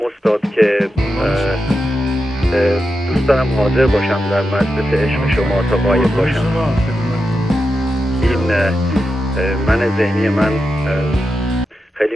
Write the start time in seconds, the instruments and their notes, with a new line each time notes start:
0.25 snare
0.43 snare
0.61 snare
0.80 snare
0.97 picked electric bass A1, distorted electric guitar A2 E3 A3, kick, open hi-hat
1.34 tambourine
1.70 picked electric bass C2, distorted electric guitar C3 G3 C4, snare, open hi-hat, tambourine
2.07 tambourine
2.43 picked electric bass F2, distorted electric guitar F3 C4 F4, kick, open hi-hat, tambourine
2.79 tambourine
3.15 picked electric bass C2, distorted electric guitar C3 G3 C4, snare, open hi-hat, tambourine
3.51 tambourine
3.87 picked electric bass G2, distorted electric guitar G3 D4 G4, kick, open hi-hat
4.25 tambourine
4.60 picked electric bass D2, distorted electric guitar D3 A3 D4, snare, open hi-hat, tambourine
4.96 tambourine
5.32 picked electric bass B1, distorted electric guitar B2 F#3 B3, kick, open hi-hat, tambourine
5.68 tambourine
6.04 picked electric bass A1, distorted electric guitar A2 E3 A3, snare, open hi-hat, tambourine
6.41 tambourine
6.77 picked electric bass A1, distorted electric guitar A2 E3 A3, kick, open hi-hat
7.14 tambourine
7.50 picked electric bass C2, distorted electric guitar C3 G3 C4, snare, open hi-hat, tambourine
7.87 tambourine
8.23 picked electric bass F2, distorted electric guitar F3 C4 F4, kick, open hi-hat, tambourine
8.59 tambourine
8.95 picked electric bass C2, distorted electric guitar C3 G3 C4, snare, open hi-hat, tambourine
9.32 tambourine
9.68 picked electric bass G2, distorted electric guitar G3 D4 G4, kick, open hi-hat, tambourine
10.41 picked electric bass D2, distorted electric guitar D3 A3 D4, snare, open hi-hat, tambourine
10.78 tambourine
11.13 picked electric bass B1, distorted electric guitar B2 F#3 B3, kick, open hi-hat, tambourine
11.50 tambourine